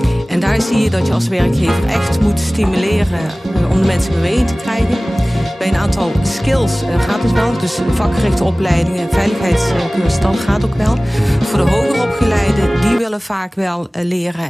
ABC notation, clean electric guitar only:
X:1
M:4/4
L:1/16
Q:"Swing 16ths" 1/4=111
K:Ebmix
V:1 name="Clean electric guitar"
[DAB] z2 [DAB] [DAB] z2 [DAB] z2 [DAB] z [DAB] z2 [DAB] | [G,DF] z2 [G,DF] [G,DF] z2 [G,DF] z2 [G,DF] z [G,DF] z2 [G,DF] | [G,DF] z2 [G,DF] [G,DF] z2 [G,DF] z2 [G,DF] z3 [G,DF] z | [_G,CF] z2 [G,CF] [G,CF] z2 [G,CF] z2 [G,CF] z [G,CF] z2 [G,CF] |
[G,DF] z2 [G,DF] [G,DF] z2 [G,DF] z2 [G,DF] z [G,DF] z2 [G,DF] | [A,DF] z2 [A,DF] [A,DF] z2 [A,DF] z2 [A,DF] z [A,DF] z2 [A,DF] |]